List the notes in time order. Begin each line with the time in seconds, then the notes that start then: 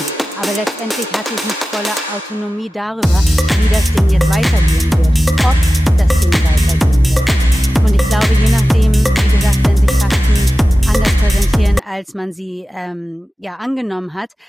0.08 closed hi-hat
0.20 kick, snare, closed hi-hat
0.32 closed hi-hat
0.43 snare, open hi-hat
0.55 closed hi-hat
0.67 kick, snare, closed hi-hat
0.79 closed hi-hat
0.90 snare, open hi-hat
1.02 closed hi-hat
1.14 kick, snare, closed hi-hat
1.26 snare, closed hi-hat
1.38 snare, open hi-hat
1.50 snare, closed hi-hat
1.61 kick, snare, closed hi-hat
1.73 snare, closed hi-hat
1.85 snare, open hi-hat
1.97 snare, closed hi-hat
3.03 D#2, kick, closed hi-hat, crash, cabasa
3.15 closed hi-hat, cabasa
3.27 open hi-hat
3.38 cross-stick, closed hi-hat, cabasa
3.50 kick, clap, closed hi-hat, cabasa
3.62 closed hi-hat, cabasa
3.74 open hi-hat
3.86 closed hi-hat, cabasa
3.97 kick, closed hi-hat, cabasa
4.09 closed hi-hat, cabasa
4.21 cross-stick, open hi-hat
4.33 closed hi-hat, cabasa
4.45 kick, clap, closed hi-hat, cabasa
4.56 closed hi-hat, cabasa
4.68 open hi-hat
4.80 closed hi-hat, cabasa
4.92 kick, closed hi-hat, cabasa
5.04 closed hi-hat, cabasa
5.16 open hi-hat
5.27 cross-stick, closed hi-hat, cabasa
5.39 kick, clap, closed hi-hat, cabasa
5.51 closed hi-hat, cabasa
5.63 open hi-hat
5.75 closed hi-hat, cabasa
5.86 kick, closed hi-hat, cabasa
5.98 closed hi-hat, cabasa
6.10 cross-stick, open hi-hat
6.22 closed hi-hat, cabasa
6.34 kick, clap, closed hi-hat, cabasa
6.46 closed hi-hat, cabasa
6.57 open hi-hat
6.69 closed hi-hat, cabasa
6.81 C2, kick, closed hi-hat, cabasa
6.93 closed hi-hat, cabasa
7.05 open hi-hat
7.17 cross-stick, closed hi-hat, cabasa
7.28 kick, clap, closed hi-hat, cabasa
7.40 closed hi-hat, cabasa
7.52 open hi-hat
7.64 closed hi-hat, cabasa
7.76 kick, closed hi-hat, cabasa
7.87 closed hi-hat, cabasa
7.99 cross-stick, open hi-hat
8.11 closed hi-hat, cabasa
8.23 kick, clap, closed hi-hat, cabasa
8.35 closed hi-hat, cabasa
8.46 open hi-hat
8.58 closed hi-hat, cabasa
8.70 kick, closed hi-hat, cabasa
8.82 closed hi-hat, cabasa
8.94 open hi-hat
9.06 cross-stick, closed hi-hat, cabasa
9.17 kick, clap, closed hi-hat, cabasa
9.29 closed hi-hat, cabasa
9.41 open hi-hat
9.53 closed hi-hat, cabasa
9.65 kick, closed hi-hat, cabasa
9.77 closed hi-hat, cabasa
9.88 cross-stick, open hi-hat
10.00 closed hi-hat, cabasa
10.12 kick, clap, closed hi-hat, cabasa
10.24 closed hi-hat, cabasa
10.35 open hi-hat
10.47 closed hi-hat, cabasa
10.59 F1, kick, closed hi-hat, cabasa
10.71 closed hi-hat, cabasa
10.83 open hi-hat
10.95 cross-stick, closed hi-hat, cabasa
11.06 kick, clap, closed hi-hat, cabasa
11.18 closed hi-hat, cabasa
11.30 open hi-hat
11.42 closed hi-hat, cabasa
11.54 kick, closed hi-hat, cabasa
11.65 closed hi-hat, cabasa